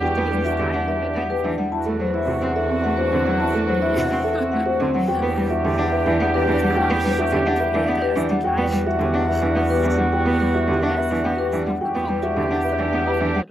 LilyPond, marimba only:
\new Staff \with { instrumentName = "Marimba" } { \time 3/4 \key e \minor \tempo 4 = 107 g''16 r16 b'16 e''16 r16 fis''16 e''16 r16 fis''16 b'16 r16 fis''16 | a''16 r16 c''16 e''16 r16 fis''16 e''16 r16 fis''16 c''16 r16 fis''16 | a''16 r16 c''16 e''16 r16 fis''16 e''16 r16 fis''16 c''16 r16 fis''16 | g''16 r16 b'16 e''16 r16 fis''16 e''16 r16 fis''16 b'16 r16 fis''16 |
g''16 r16 b'16 e''16 r16 fis''16 e''16 r16 fis''16 b'16 r16 fis''16 | g''16 r16 b'16 e''16 r16 fis''16 e''16 r16 fis''16 b'16 r16 fis''16 | g''16 r16 b'16 e''16 r16 fis''16 e''16 r16 fis''16 b'16 r16 fis''16 | g''16 r16 b'16 e''16 r16 fis''16 e''16 r16 fis''16 b'16 r16 fis''16 | }